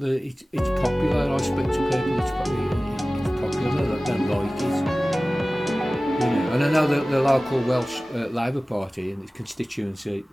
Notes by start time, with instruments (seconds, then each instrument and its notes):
0.58 detuned saw bass F#1, string section F#3 C#4 A4, felt piano F#3, synth arpeggio sound F#4, viola C#5, kick, riser
0.85 viola B4, synth arpeggio sound F#5, closed hi-hat
1.12 felt piano A3, synth arpeggio sound C#5, kick
1.38 felt piano C#4, synth arpeggio sound E4, closed hi-hat
1.53 synth arpeggio sound F#5
1.65 felt piano F#4, synth arpeggio sound F#4, viola A4, kick
1.79 synth arpeggio sound C#4
1.92 felt piano A4, synth arpeggio sound F#5, closed hi-hat
2.06 synth arpeggio sound C#4
2.18 viola F#4, kick
2.32 synth arpeggio sound E4
2.45 felt piano F#3, synth arpeggio sound E4, viola G#4, closed hi-hat
2.59 synth arpeggio sound F#5
2.72 detuned saw bass F#1, felt piano G#3, synth arpeggio sound F#4, string section G#4, kick
2.99 felt piano C#4, synth arpeggio sound F#5, closed hi-hat
3.25 felt piano F#4, synth arpeggio sound C#5, kick
3.52 synth arpeggio sound E4, closed hi-hat
3.66 synth arpeggio sound F#5
3.79 synth arpeggio sound F#4, felt piano G#4, kick
3.92 synth arpeggio sound C#4
4.05 felt piano F#3, synth arpeggio sound F#5, closed hi-hat
4.19 synth arpeggio sound C#4
4.33 felt piano G#3, kick
4.46 synth arpeggio sound E4
4.59 felt piano C#4, synth arpeggio sound E4, closed hi-hat
4.73 synth arpeggio sound F#5
4.86 detuned saw bass F#1, felt piano E3, string section D4 E4, synth arpeggio sound F#4, viola C#5, kick
5.13 viola B4, synth arpeggio sound F#5, closed hi-hat
5.40 felt piano F#3, synth arpeggio sound C#5, kick
5.67 felt piano A3, synth arpeggio sound E4, closed hi-hat
5.80 synth arpeggio sound F#5
5.94 felt piano D4, synth arpeggio sound F#4, viola A4, kick
6.07 synth arpeggio sound C#4
6.21 felt piano E4, synth arpeggio sound F#5, closed hi-hat
6.34 synth arpeggio sound C#4
6.47 viola B4, kick
6.61 synth arpeggio sound E4
6.74 felt piano E3, synth arpeggio sound E4, closed hi-hat
6.88 synth arpeggio sound F#5
7.00 detuned saw bass F#1, felt piano A3, synth arpeggio sound F#4, string section A4, viola A4, kick
7.28 felt piano B3, synth arpeggio sound F#5, closed hi-hat
7.55 felt piano E4, synth arpeggio sound C#5, kick
7.81 synth arpeggio sound E4, closed hi-hat
7.95 synth arpeggio sound F#5
8.08 synth arpeggio sound F#4, felt piano A4, kick
8.22 synth arpeggio sound C#4
8.35 synth arpeggio sound E4, felt piano E4, closed hi-hat
8.49 synth arpeggio sound F#4
8.62 felt piano E4, kick
8.75 synth arpeggio sound C#5
8.89 felt piano A3, synth arpeggio sound F#4, closed hi-hat
9.02 synth arpeggio sound F#4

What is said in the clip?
The, it, it's popular. I speak to people. It's it, it's popular. They, they like it. You know, and I know the, the local Welsh uh, Labour Party and its constituency,